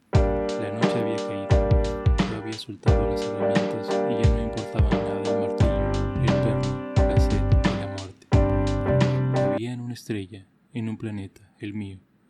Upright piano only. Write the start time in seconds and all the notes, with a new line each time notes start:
0.13 G3 A#3 D4
0.81 G3 A#3 D4
1.50 G3 A#3 D4
2.86 G3 A#3 D4
3.40 G3 A#3 D4
3.88 G3 A#3 D4
4.90 G3 A#3 D4
5.25 G3 A#3 D4
5.60 G3 C4 D4
6.28 G3 C4 D4
6.96 G3 C4 D4
8.32 G3 C4 D4
8.86 G3 C4 D4
9.34 G3 C4 D4